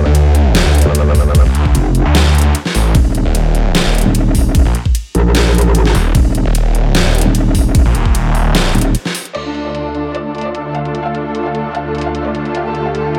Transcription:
0.05 0.64 D2 loud
0.15 closed hi-hat medium
0.15 ride soft
0.35 closed hi-hat medium
0.55 snare loud
0.55 closed hi-hat medium
0.55 ride medium
0.65 0.84 D2 loud
0.75 closed hi-hat medium
0.78 closed hi-hat medium
0.81 closed hi-hat medium
0.85 1.44 D2 loud
0.95 closed hi-hat medium
0.95 ride soft
1.15 kick medium
1.15 open hi-hat medium
1.35 kick loud
1.35 closed hi-hat medium
1.35 ride medium
1.45 1.53 C2 medium
1.55 1.73 D2 loud
1.55 closed hi-hat medium
1.65 kick medium
1.75 2.04 F1 medium
1.75 closed hi-hat medium
1.75 ride soft
1.95 closed hi-hat medium
2.05 2.24 D2 loud
2.15 snare loud
2.15 closed hi-hat medium
2.15 ride medium
2.25 2.53 D2 medium
2.35 closed hi-hat soft
2.38 closed hi-hat medium
2.42 closed hi-hat medium
2.55 closed hi-hat medium
2.55 ride soft
2.65 snare soft
2.75 2.93 A1 medium
2.75 open hi-hat medium
2.95 3.24 D#1 loud
2.95 kick loud
2.95 closed hi-hat medium
2.95 ride medium
3.15 closed hi-hat soft
3.25 3.84 D#1 loud
3.35 closed hi-hat medium
3.35 ride soft
3.55 closed hi-hat medium
3.75 snare loud
3.75 closed hi-hat medium
3.75 ride medium
3.85 4.04 D#1 medium
3.95 closed hi-hat soft
3.98 closed hi-hat medium
4.01 closed hi-hat medium
4.06 4.64 D#1 medium
4.15 closed hi-hat medium
4.15 ride soft
4.35 kick medium
4.35 open hi-hat medium
4.55 kick loud
4.55 closed hi-hat medium
4.55 ride medium
4.65 4.73 A#1 loud
4.75 closed hi-hat medium
4.86 kick medium
4.95 closed hi-hat medium
4.95 ride soft
5.15 5.70 A#1 loud
5.15 closed hi-hat medium
5.35 snare loud
5.35 closed hi-hat medium
5.35 ride medium
5.55 closed hi-hat soft
5.58 closed hi-hat medium
5.61 closed hi-hat medium
5.70 5.93 A1 loud
5.75 closed hi-hat medium
5.75 ride soft
5.86 snare soft
5.95 6.13 D#1 loud
5.95 open hi-hat loud
6.15 6.44 D#1 loud
6.15 kick loud
6.15 closed hi-hat medium
6.15 ride medium
6.35 closed hi-hat medium
6.46 7.04 D#1 loud
6.55 closed hi-hat medium
6.55 ride soft
6.75 closed hi-hat medium
6.95 snare loud
6.95 closed hi-hat medium
6.95 ride medium
7.05 7.24 D#1 medium
7.15 closed hi-hat soft
7.18 closed hi-hat medium
7.21 closed hi-hat medium
7.25 7.84 D#1 loud
7.35 closed hi-hat medium
7.35 ride medium
7.55 kick medium
7.55 open hi-hat loud
7.75 kick loud
7.75 closed hi-hat medium
7.75 ride medium
7.86 7.93 A#1 loud
7.95 8.73 D#1 medium
7.95 closed hi-hat medium
8.06 kick medium
8.15 closed hi-hat medium
8.15 ride soft
8.35 open hi-hat medium
8.55 snare loud
8.55 closed hi-hat medium
8.55 ride medium
8.75 8.95 D#1 loud
8.75 closed hi-hat medium
8.78 closed hi-hat medium
8.81 closed hi-hat medium
8.95 closed hi-hat medium
8.95 ride soft
9.05 snare soft
9.15 open hi-hat loud
9.25 closed hi-hat soft
9.35 13.18 D2 medium
9.35 13.18 D3 medium
9.35 13.18 A3 medium
9.35 13.18 F4 medium
9.35 12.52 A4 medium
9.35 9.42 D5 medium
9.35 closed hi-hat medium
9.35 crash medium
9.46 9.51 D4 medium
9.55 9.62 D4 medium
9.55 closed hi-hat soft
9.65 9.71 D5 medium
9.75 9.82 D4 medium
9.75 closed hi-hat medium
9.95 10.01 D4 medium
9.95 closed hi-hat soft
10.05 10.11 D4 medium
10.15 10.21 D5 medium
10.15 closed hi-hat medium
10.26 10.31 D4 medium
10.35 10.42 D4 medium
10.35 closed hi-hat soft
10.38 closed hi-hat medium
10.41 closed hi-hat medium
10.46 10.51 D5 medium
10.55 10.62 D4 medium
10.55 closed hi-hat medium
10.66 10.71 D4 medium
10.75 10.82 F5 medium
10.75 closed hi-hat medium
10.85 10.91 D4 medium
10.85 closed hi-hat soft
10.95 11.02 D4 medium
10.95 closed hi-hat medium
11.06 11.11 F5 medium
11.15 11.22 D4 medium
11.15 closed hi-hat soft
11.25 11.31 D4 medium
11.35 11.42 D4 medium
11.35 closed hi-hat medium
11.46 11.51 F5 medium
11.55 11.62 D4 medium
11.55 closed hi-hat soft
11.66 11.71 D4 medium
11.75 11.82 F5 medium
11.75 closed hi-hat medium
11.86 11.91 D4 medium
11.95 12.02 D4 medium
11.95 closed hi-hat soft
11.98 closed hi-hat medium
12.01 closed hi-hat medium
12.06 12.11 F5 medium
12.15 12.22 D4 medium
12.15 closed hi-hat medium
12.26 12.31 D5 medium
12.35 12.42 D4 medium
12.35 closed hi-hat medium
12.45 12.51 D4 medium
12.45 closed hi-hat soft
12.55 13.18 G4 medium
12.55 12.62 F5 medium
12.55 closed hi-hat medium
12.66 12.71 A4 medium
12.75 12.82 A4 medium
12.75 closed hi-hat soft
12.86 12.91 F5 medium
12.95 13.02 A4 medium
12.95 closed hi-hat medium
13.15 13.18 A4 medium
13.15 closed hi-hat soft

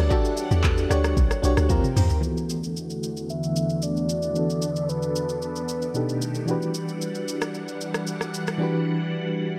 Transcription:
0.00 1.66 E3 medium
0.00 1.66 G3 medium
0.00 0.10 D4 medium
0.00 1.66 D4 medium
0.00 0.11 F#4 medium
0.00 0.11 G4 medium
0.00 1.72 B4 loud
0.00 0.92 C#5 medium
0.00 0.38 D5 medium
0.00 1.66 F#5 medium
0.10 0.74 D4 loud
0.10 0.48 F#4 loud
0.10 0.75 F#4 medium
0.10 0.48 G4 medium
0.10 0.75 G4 medium
0.10 0.76 A4 loud
0.10 0.48 D5 loud
0.10 kick loud
0.10 shaker medium
0.25 shaker medium
0.37 shaker loud
0.51 0.86 E2 loud
0.51 0.87 F#4 medium
0.51 0.87 G4 medium
0.51 0.88 D5 medium
0.51 shaker medium
0.64 kick loud
0.64 clap loud
0.64 shaker medium
0.78 shaker soft
0.89 1.14 D2 medium
0.89 1.33 D4 medium
0.89 1.33 F#4 medium
0.89 1.15 F#4 medium
0.89 1.15 G4 medium
0.89 1.34 G4 medium
0.89 1.34 C#5 loud
0.89 1.15 D5 medium
0.89 cross-stick medium
0.89 shaker loud
1.04 cross-stick loud
1.04 shaker medium
1.17 1.29 B1 loud
1.17 kick loud
1.17 shaker medium
1.31 cross-stick medium
1.31 shaker medium
1.42 1.56 B1 medium
1.42 1.69 D4 medium
1.42 1.70 F#4 medium
1.42 1.70 G4 medium
1.42 1.71 C#5 loud
1.42 shaker loud
1.57 1.69 D2 medium
1.57 cross-stick loud
1.57 shaker medium
1.69 1.82 D#2 loud
1.69 2.23 D#3 medium
1.69 2.23 A#3 medium
1.69 2.12 C4 loud
1.69 2.23 C4 medium
1.69 2.13 F4 medium
1.69 2.23 G4 medium
1.69 2.13 G4 medium
1.69 2.14 A#4 loud
1.69 2.20 A#5 medium
1.69 kick medium
1.69 high tom medium
1.69 shaker medium
1.84 mid tom medium
1.84 shaker medium
1.96 2.09 E2 loud
1.96 2.05 D#4 medium
1.96 2.05 G4 medium
1.96 2.06 C5 medium
1.96 mid tom medium
1.96 open hi-hat medium
1.96 shaker loud
2.10 floor tom loud
2.10 shaker medium
2.21 5.91 E2 medium
2.21 5.91 D3 medium
2.21 4.30 E3 medium
2.21 4.33 A3 medium
2.21 4.31 B3 medium
2.21 6.44 B3 medium
2.21 4.32 E4 medium
2.21 4.33 F#4 medium
2.21 shaker medium
2.25 4.32 F#4 medium
2.25 4.33 A4 medium
2.37 shaker soft
2.49 shaker medium
2.64 shaker medium
2.77 shaker medium
2.90 shaker soft
3.03 shaker medium
3.17 shaker soft
3.30 3.84 E5 loud
3.30 shaker medium
3.43 shaker medium
3.56 shaker medium
3.70 shaker soft
3.82 4.90 D5 loud
3.82 shaker medium
3.97 shaker soft
4.09 shaker loud
4.22 shaker soft
4.33 5.90 E3 medium
4.33 5.91 B3 medium
4.33 5.93 D4 medium
4.33 5.92 D4 medium
4.33 5.93 A4 medium
4.33 shaker medium
4.37 5.92 F#4 medium
4.37 5.93 A4 medium
4.50 shaker medium
4.62 shaker medium
4.76 shaker medium
4.89 5.41 B4 medium
4.89 shaker medium
5.02 shaker soft
5.16 shaker medium
5.29 shaker soft
5.42 6.18 B4 medium
5.42 shaker medium
5.56 shaker medium
5.68 shaker medium
5.82 shaker soft
5.94 6.47 B2 medium
5.94 6.47 D#3 medium
5.94 6.47 A3 medium
5.94 6.46 D4 medium
5.94 6.48 D#4 medium
5.94 6.47 G4 medium
5.94 6.48 G4 medium
5.94 6.49 A4 medium
5.94 shaker medium
6.09 shaker soft
6.22 shaker loud
6.35 shaker soft
6.46 8.55 E3 medium
6.46 9.58 E3 medium
6.46 9.58 G3 medium
6.46 8.56 D4 medium
6.46 9.58 D4 medium
6.46 8.56 F#4 medium
6.46 9.58 F#5 medium
6.46 shaker medium
6.50 8.57 G4 medium
6.50 8.58 B4 medium
6.62 shaker medium
6.74 shaker loud
6.88 shaker medium
7.01 shaker medium
7.15 shaker soft
7.28 shaker medium
7.41 cross-stick loud
7.41 shaker medium
7.54 shaker medium
7.68 shaker medium
7.81 shaker medium
7.94 cross-stick loud
7.94 shaker soft
8.07 shaker medium
8.21 cross-stick medium
8.21 shaker soft
8.34 shaker loud
8.47 cross-stick medium
8.47 shaker soft
8.58 9.58 E3 medium
8.58 9.58 D4 medium
8.58 9.58 F#4 medium
8.62 9.58 G4 medium
8.62 9.58 B4 medium

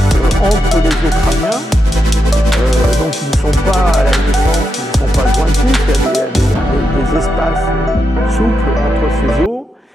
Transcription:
0.11 1.21 E1 loud
0.11 1.51 D3 medium
0.11 1.20 E3 medium
0.11 1.51 G3 medium
0.11 1.20 E4 medium
0.11 1.20 G4 medium
0.11 1.20 D5 medium
0.11 1.20 F#5 medium
0.11 1.51 F#5 medium
0.11 kick loud
0.11 closed hi-hat medium
0.11 ride medium
0.31 kick medium
0.31 closed hi-hat medium
0.51 closed hi-hat medium
0.71 0.88 E5 medium
0.71 closed hi-hat medium
0.91 clap loud
0.91 closed hi-hat medium
0.91 ride soft
1.12 1.29 G5 loud
1.12 closed hi-hat medium
1.23 1.38 E1 loud
1.23 1.40 E3 loud
1.23 1.40 E4 medium
1.23 1.40 G4 medium
1.23 1.40 D5 medium
1.23 1.40 F#5 loud
1.32 closed hi-hat medium
1.43 1.56 E5 loud
1.52 3.31 C3 medium
1.52 3.31 A3 medium
1.52 6.51 G4 medium
1.52 open hi-hat medium
1.72 2.82 A1 loud
1.72 2.81 A3 medium
1.72 2.81 E4 medium
1.72 2.81 B4 medium
1.72 2.81 C5 medium
1.72 2.81 G5 medium
1.72 kick loud
1.72 closed hi-hat medium
1.72 ride medium
1.92 closed hi-hat medium
2.12 closed hi-hat medium
2.32 2.64 D5 medium
2.32 closed hi-hat medium
2.53 clap loud
2.53 closed hi-hat medium
2.53 ride soft
2.73 closed hi-hat medium
2.84 2.99 A1 loud
2.84 3.02 A3 medium
2.84 3.02 E4 medium
2.84 3.02 B4 medium
2.84 3.02 C5 medium
2.84 3.13 D5 medium
2.84 3.02 G5 loud
2.93 closed hi-hat medium
3.13 open hi-hat medium
3.33 4.43 G1 loud
3.33 4.42 G3 medium
3.33 6.52 B3 medium
3.33 4.42 D4 medium
3.33 4.42 A4 medium
3.33 4.42 B4 medium
3.33 4.42 F#5 medium
3.33 kick loud
3.33 closed hi-hat medium
3.33 ride medium
3.53 kick medium
3.53 closed hi-hat medium
3.73 closed hi-hat medium
3.93 4.11 E5 medium
3.93 closed hi-hat medium
4.14 clap loud
4.14 closed hi-hat medium
4.14 ride soft
4.34 4.51 G5 loud
4.34 closed hi-hat medium
4.45 4.60 G1 loud
4.45 4.63 G3 medium
4.45 4.63 D4 medium
4.45 4.63 A4 medium
4.45 4.63 B4 medium
4.45 4.63 F#5 loud
4.54 closed hi-hat medium
4.74 open hi-hat medium
4.94 6.01 G1 medium
4.94 6.04 G3 medium
4.94 6.04 D4 medium
4.94 6.03 A4 medium
4.94 6.04 B4 medium
4.94 6.04 F#5 medium
4.94 kick loud
4.94 closed hi-hat medium
4.94 ride soft
5.14 kick medium
5.14 closed hi-hat medium
5.25 5.42 G5 medium
5.34 closed hi-hat medium
5.54 closed hi-hat medium
5.75 clap loud
5.75 closed hi-hat medium
5.75 ride soft
5.95 closed hi-hat medium
6.06 6.12 E5 medium
6.15 6.22 E5 medium
6.15 closed hi-hat medium
6.35 6.53 G2 loud
6.35 6.53 G3 loud
6.35 6.53 D4 medium
6.35 6.53 A4 medium
6.35 6.53 B4 medium
6.35 6.53 F#5 loud
6.35 kick medium
6.35 open hi-hat medium
6.53 7.94 E1 medium
6.53 7.95 D3 medium
6.53 7.64 E3 medium
6.53 7.93 G3 medium
6.53 7.95 G3 medium
6.53 7.94 B3 medium
6.53 7.94 D4 medium
6.53 7.64 E4 medium
6.53 7.64 G4 medium
6.53 7.65 D5 medium
6.53 7.95 F#5 medium
6.53 7.64 F#5 medium
6.53 7.95 F#5 medium
6.53 crash medium
6.53 impact medium
7.15 7.33 E5 medium
7.56 7.73 G5 medium
7.67 7.85 E3 medium
7.67 7.85 E4 medium
7.67 7.85 G4 medium
7.67 7.85 D5 medium
7.67 7.85 F#5 loud
7.87 8.01 E5 medium
7.94 9.46 A1 medium
7.94 9.46 C3 medium
7.94 9.46 G3 medium
7.94 9.46 A3 medium
7.94 9.46 C4 medium
7.94 9.46 E4 medium
7.94 9.46 G4 medium
8.16 9.26 A3 medium
8.16 9.26 E4 medium
8.16 9.26 B4 medium
8.16 9.26 C5 medium
8.16 9.26 G5 medium
8.76 9.08 D5 medium
9.28 9.46 A3 medium
9.28 9.46 E4 medium
9.28 9.46 B4 medium
9.28 9.46 C5 medium
9.28 9.46 D5 medium
9.28 9.46 G5 medium

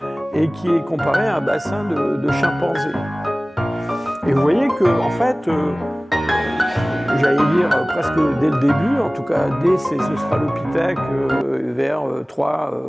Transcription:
0.00 0.19 G#3 soft
0.00 0.19 C#4 soft
0.00 0.19 F4 soft
0.00 0.17 D#5 soft
0.00 0.17 D#6 medium
0.17 0.64 C#5 soft
0.17 0.56 C#6 medium
0.33 0.61 G#1 soft
0.33 0.62 G#2 soft
0.67 0.86 G#3 soft
0.67 0.86 C#4 soft
0.67 0.86 F4 soft
0.67 0.98 D#5 medium
0.67 0.98 D#6 medium
0.99 1.27 C#2 medium
0.99 1.27 C#3 medium
0.99 1.15 F5 medium
0.99 1.15 F6 medium
1.14 1.45 F#5 medium
1.14 1.40 F#6 medium
1.32 1.50 G#3 soft
1.32 1.50 C#4 soft
1.32 1.50 G#4 soft
1.48 1.93 F5 medium
1.48 1.86 F6 medium
1.65 1.92 G#1 medium
1.65 1.92 G#2 medium
1.96 2.14 G#3 soft
1.96 2.15 C#4 medium
1.96 2.15 G#4 soft
1.96 2.27 D#5 medium
1.96 2.22 D#6 medium
2.28 2.56 C#2 medium
2.28 2.56 C#3 medium
2.28 2.44 F5 medium
2.28 2.45 F6 medium
2.43 2.75 F#5 medium
2.43 2.74 F#6 medium
2.61 2.78 G#3 soft
2.61 2.79 C#4 soft
2.61 2.79 G#4 medium
2.75 3.22 G#5 medium
2.75 3.22 G#6 medium
2.94 3.21 G#1 medium
2.94 3.21 G#2 medium
3.25 3.43 G#3 soft
3.25 3.43 C#4 soft
3.25 3.44 G#4 soft
3.25 3.56 D#5 medium
3.25 3.51 D#6 medium
3.57 3.85 A#1 medium
3.57 3.84 A#2 medium
3.57 3.87 F5 medium
3.57 3.87 D6 medium
3.57 3.83 F6 medium
3.89 4.07 A#3 medium
3.89 4.07 D4 soft
3.89 4.07 G#4 soft
3.89 4.05 D5 medium
3.89 4.05 D6 medium
4.06 4.36 D#5 medium
4.06 4.36 D#6 medium
4.22 4.49 F1 medium
4.22 4.49 F2 medium
4.36 4.68 D5 medium
4.36 4.67 D6 medium
4.53 4.71 A#3 medium
4.53 4.72 D4 soft
4.53 4.71 G#4 medium
4.69 4.85 C5 medium
4.69 4.85 C6 medium
4.85 5.13 A#1 medium
4.85 5.13 A#2 medium
4.85 5.01 D5 medium
4.85 5.01 D6 medium
5.02 5.17 A#4 medium
5.02 5.18 A#5 medium
5.19 5.36 A#3 soft
5.19 5.36 D4 soft
5.19 5.37 G#4 medium
5.49 5.77 F1 medium
5.49 5.77 F2 medium
5.80 5.98 A#3 medium
5.80 5.98 D4 medium
5.80 5.99 G#4 medium
6.12 6.40 D#2 medium
6.12 6.40 D#3 medium
6.12 6.28 A#5 medium
6.12 6.29 A#6 loud
6.29 6.60 G#5 medium
6.29 6.55 G#6 loud
6.45 6.63 A#3 medium
6.45 6.63 D#4 medium
6.45 6.63 F#4 medium
6.60 7.06 F#5 medium
6.60 7.06 F#6 loud
6.75 7.04 A#1 medium
6.75 7.04 A#2 medium
7.08 7.27 A#3 medium
7.08 7.27 D#4 medium
7.08 7.27 F#4 medium
7.08 7.25 F5 medium
7.08 7.25 F6 loud
7.23 7.40 F#5 medium
7.23 7.41 F#6 medium
7.38 7.67 G#1 medium
7.38 7.67 G#2 medium
7.38 7.71 D#5 medium
7.38 7.70 C6 medium
7.38 7.70 D#6 loud
7.71 7.89 G#3 medium
7.71 7.90 C4 soft
7.71 7.90 F#4 medium
7.71 7.88 F#5 medium
7.71 7.89 F#6 loud
7.89 8.05 F5 medium
7.89 8.05 F6 loud
8.03 8.32 D#2 medium
8.03 8.32 D#3 medium
8.03 8.20 D#5 medium
8.03 8.21 D#6 medium
8.18 8.51 C#5 medium
8.18 8.45 C#6 medium
8.36 8.54 G#3 soft
8.36 8.55 C4 soft
8.36 8.55 F#4 medium
8.52 8.69 D#5 medium
8.52 8.70 D#6 medium
8.68 8.97 G#1 medium
8.68 8.97 G#2 medium
8.68 9.47 F5 medium
8.68 9.47 C#6 medium
8.68 9.34 F6 medium
9.04 9.21 G#3 soft
9.04 9.22 C#4 soft
9.04 9.22 F4 soft
9.35 9.63 C#2 medium
9.35 9.63 C#3 medium
9.51 9.67 D#5 medium
9.51 9.68 D#6 medium
9.66 9.86 G#3 soft
9.66 9.86 C#4 soft
9.66 9.86 F4 soft
9.66 9.83 C#5 medium
9.66 9.84 C#6 medium
9.85 10.00 C5 soft
9.85 10.01 C6 medium
9.99 10.28 G#1 medium
9.99 10.28 G#2 medium
9.99 10.16 D#5 medium
9.99 10.16 D#6 medium
10.17 10.32 C#5 medium
10.17 10.33 C#6 medium
10.32 10.57 A#1 medium
10.32 10.57 A#2 medium
10.32 10.48 D#5 medium
10.32 10.49 D#6 medium
10.48 10.95 C#5 medium
10.48 10.88 C#6 medium
10.65 10.89 C#2 medium
10.65 10.89 C#3 medium
10.96 11.22 C2 medium
10.96 11.22 C3 medium
10.96 11.28 D#5 medium
10.96 11.28 D#6 medium
11.29 11.41 C#2 medium
11.29 11.41 C#3 medium
11.29 11.41 F5 medium
11.29 11.41 F6 medium

